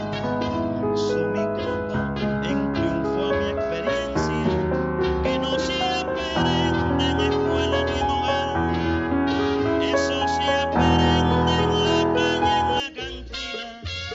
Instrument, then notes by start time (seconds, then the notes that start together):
grand piano
Already playing: G#2 G#3 E4 G#4 B4 E5
0.23 B3
0.53 E4
0.83 G#4
1.09 B4
1.37 E5
1.66 B4
1.94 C#2
2.21 G#3
2.50 C#4
2.76 E4
3.04 G#4
3.30 C#5
3.57 E5
3.87 C#5
4.15 D#2
4.45 F#3
4.71 C4
4.98 F#4
5.25 C4
5.52 C5
5.80 F#5
6.08 C5
6.35 E1 E2
6.63 E3
6.90 C#4
7.18 G#4
7.45 E4
7.72 C#5
8.01 G#5
8.28 C#5
8.55 E2
8.83 E3
9.11 C#4
9.38 G#4
9.65 E4
9.93 C#5
10.21 G#5
10.48 C#5
10.75 E1 E2
11.04 E3
11.30 B3
11.58 G#4
11.86 E4
12.15 B4
12.42 G#5
12.69 B4